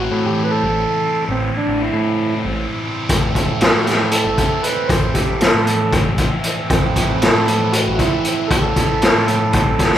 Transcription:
Already playing: A2 E3 E4
0.00 C4 F#4
0.11 A2
0.26 E3 G4
0.44 B4
0.51 C4 A4
0.63 A1
0.77 E4
1.03 C4
1.29 A1 A2 C4
1.55 D4 E4
1.67 A1
1.81 C4 E4
1.93 A2
2.07 E3
2.32 C4
2.44 A1
2.59 E4
2.84 C4
3.09 A1 A2 E3 A3 C4 A4, kick, closed hi-hat
3.35 E4, kick, closed hi-hat
3.47 A1
3.61 C4 F#4, snare, closed hi-hat
3.73 A2
3.86 E3 G4, snare, closed hi-hat
4.11 C4 A4, closed hi-hat
4.25 A1
4.38 E4, kick, closed hi-hat
4.63 C4 B4, closed hi-hat
4.88 A1 A2 C5, kick, closed hi-hat
5.14 E4 G4, kick, closed hi-hat
5.28 A1
5.40 C4 A4, snare, closed hi-hat
5.54 A2
5.67 E3, closed hi-hat
5.92 C4, kick, closed hi-hat
6.06 A1
6.18 E4, kick, closed hi-hat
6.44 C4, closed hi-hat
6.70 A1 A2 C4 B4, kick, closed hi-hat
6.96 E4, kick, closed hi-hat
7.09 A1
7.22 C4 A4, snare, closed hi-hat
7.35 A2
7.48 E3, closed hi-hat
7.72 C4 F#4, closed hi-hat
7.87 A1
7.93 F#4
7.98 E4, kick, closed hi-hat
8.24 C4, closed hi-hat
8.48 A1 A4, kick, closed hi-hat
8.52 A2
8.56 G4
8.62 A4
8.76 E4, kick, closed hi-hat
8.89 A1
9.02 C4, snare, closed hi-hat
9.15 A2
9.28 E3, closed hi-hat
9.53 C4, kick, closed hi-hat
9.66 A1
9.79 E4, kick, snare, closed hi-hat
9.93 snare

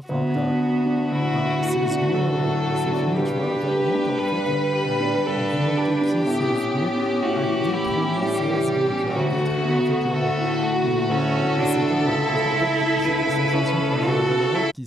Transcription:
0.08 D2 B3 F#4
0.35 D4
0.60 F#4
0.86 D4
1.10 D2 A3 E4
1.37 A2
1.63 F#4
1.91 D4
2.14 D2 F#3 A4
2.41 A2
2.66 F#4
2.92 D4
3.16 G2 G3 G4 B4
3.42 D4
3.67 A3 G4
3.94 D4
4.19 G2 G3 B4
4.46 D3
4.72 G4 B4
5.00 D4
5.26 G2 D4 A4
5.52 D3
5.77 G4
6.01 D4
6.26 A2 B3 G4
6.50 C#4
6.73 G4
6.98 C#4
7.22 A2 A3 F#4
7.47 E3
7.73 E4 G4
7.97 C#4
8.21 A2 G3 G4
8.45 E3
8.69 G4
8.92 C#4
9.15 D2 A3 F#4
9.40 A3
9.64 B3 F#4
9.88 A3
10.13 D2 A3 A4
10.37 A2
10.61 F#4
10.85 A3
11.09 D2 C#4 A4
11.34 A2
11.58 D4 F#4
11.82 A3
12.06 C#2 E4 A4
12.33 A3
12.56 E4
12.81 A3
13.05 C#2 B4
13.30 C#3
13.53 C#4 E4
13.79 A3
14.04 C#2 F#4 A4
14.30 C#3
14.55 E4

